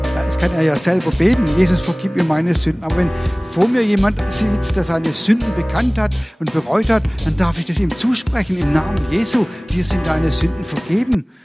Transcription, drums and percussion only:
0.04 closed hi-hat
0.40 closed hi-hat
0.75 cross-stick, snare, closed hi-hat
0.99 snare
1.11 closed hi-hat
1.33 kick
1.47 closed hi-hat
1.83 closed hi-hat
2.18 cross-stick, snare, closed hi-hat
2.55 kick, closed hi-hat
2.90 kick, closed hi-hat
3.25 kick, closed hi-hat
3.61 cross-stick, snare, closed hi-hat
3.97 closed hi-hat
4.19 kick
4.32 closed hi-hat
4.69 kick, closed hi-hat
5.04 cross-stick, snare, closed hi-hat
5.40 closed hi-hat
5.76 closed hi-hat
6.11 closed hi-hat
6.46 cross-stick, snare, closed hi-hat
6.83 closed hi-hat
7.05 kick
7.18 closed hi-hat
7.55 closed hi-hat
7.76 kick
7.90 cross-stick, snare, closed hi-hat
8.26 kick, open hi-hat
8.61 kick, closed hi-hat
8.97 kick, closed hi-hat
9.32 cross-stick, snare, closed hi-hat
9.68 closed hi-hat
9.91 kick
10.04 closed hi-hat
10.40 kick, closed hi-hat
10.76 cross-stick, snare, closed hi-hat

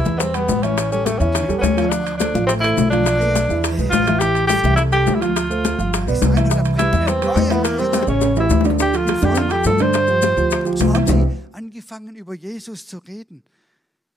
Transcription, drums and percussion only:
0.05 high bongo, high conga, maracas
0.20 high bongo, high timbale, maracas
0.34 high bongo, high conga, high timbale, maracas
0.49 high bongo, low bongo, high conga, low timbale, maracas
0.63 high bongo, high conga, high timbale, maracas
0.78 high bongo, high timbale, maracas
0.92 high conga, maracas
1.06 high bongo, high conga, high timbale, low timbale, maracas
1.21 high bongo, maracas
1.35 high bongo, high conga, high timbale, maracas
1.49 high bongo, high conga, maracas
1.63 high bongo, low bongo, high conga, high timbale, low timbale, maracas
1.77 high bongo, high conga, high timbale, maracas
1.91 high bongo, high conga, maracas
2.07 high conga, high timbale, maracas
2.20 high bongo, high conga, high timbale, low timbale, maracas
2.35 high bongo, high conga, maracas
2.49 high bongo, high conga, high timbale, maracas
2.63 high bongo, high conga, high timbale, maracas
2.78 high bongo, low bongo, high conga, low timbale, maracas
2.92 high bongo, high conga, high timbale, maracas
3.06 high bongo, high conga, high timbale, maracas
3.21 high conga, maracas
3.35 high bongo, high conga, high timbale, low timbale, maracas
3.50 high bongo, maracas
3.64 high bongo, high conga, high timbale, maracas
3.79 high bongo, high conga, maracas
3.92 high bongo, low bongo, high conga, high timbale, low timbale, maracas
4.07 high bongo, high conga, high timbale, maracas
4.21 high bongo, high conga, maracas
4.35 high conga, high timbale, maracas
4.49 high bongo, high conga, high timbale, low timbale, maracas
4.63 high bongo, high conga, maracas
4.77 high bongo, high timbale, maracas
4.92 high bongo, high conga, high timbale, maracas
5.07 high bongo, low bongo, high conga, low timbale, maracas
5.21 high bongo, high conga, high timbale, maracas
5.36 high bongo, high timbale, maracas
5.51 high conga, maracas
5.65 high bongo, high conga, high timbale, low timbale, maracas
5.79 high bongo, high conga, maracas
5.94 high bongo, high conga, high timbale, maracas
6.07 high bongo, high conga, maracas
6.22 high bongo, low bongo, high conga, high timbale, low timbale, maracas
6.36 high bongo, high conga, high timbale, maracas
6.51 high bongo, maracas
6.65 high conga, high timbale, maracas
6.79 high bongo, high conga, high timbale, low timbale, maracas
6.93 high bongo, high conga, maracas
7.07 high bongo, high timbale, maracas
7.22 high bongo, high conga, high timbale, maracas
7.36 high bongo, low bongo, high conga, low timbale, maracas
7.50 high bongo, high conga, high timbale, maracas
7.65 high bongo, high timbale, maracas
7.78 high conga, maracas
7.93 high bongo, high conga, high timbale, low timbale, maracas
8.03 high bongo
8.07 high conga, maracas
8.21 high bongo, high conga, high timbale, maracas
8.36 high conga, low timbale, maracas
8.50 low bongo, high conga, low timbale, maracas
8.61 low bongo, maracas
8.65 high conga, low timbale
8.70 low bongo
8.79 high bongo, maracas
8.93 high conga, high timbale, maracas
9.07 high bongo, high conga, high timbale, low timbale, maracas
9.21 high bongo, high conga, maracas
9.35 high bongo, high conga, high timbale, maracas
9.50 high bongo, high conga, high timbale, maracas
9.64 high bongo, low bongo, high conga, low timbale, maracas
9.78 high bongo, high conga, high timbale, maracas
9.93 high bongo, high conga, high timbale, maracas
10.07 high conga, maracas
10.22 high bongo, high conga, high timbale, low timbale, maracas
10.37 high bongo, high conga, maracas
10.51 high bongo, high conga, high timbale, maracas
10.66 high bongo, high conga, maracas
10.79 high bongo, low bongo, high conga, high timbale, low timbale, maracas
10.95 high bongo, high conga, high timbale, maracas
11.07 low bongo, low conga, low timbale, maracas

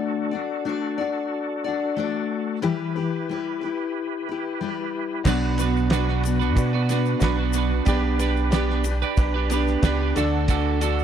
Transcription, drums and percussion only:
5.25 kick, crash, shaker
5.58 ride, shaker
5.77 shaker
5.90 snare, ride, shaker
6.08 snare
6.23 ride, shaker
6.41 shaker
6.56 kick, ride, shaker
6.89 snare, ride, shaker
7.06 shaker
7.21 kick, snare, ride, shaker
7.53 ride, shaker
7.86 kick, ride, shaker
8.19 ride, shaker
8.37 shaker
8.52 snare, ride, shaker
8.70 snare
8.84 ride, shaker
9.02 shaker
9.17 kick, ride, shaker
9.50 ride, shaker
9.67 snare, shaker
9.83 kick, snare, ride, shaker
10.16 ride, shaker
10.48 kick, ride, shaker
10.81 ride, shaker
10.99 shaker

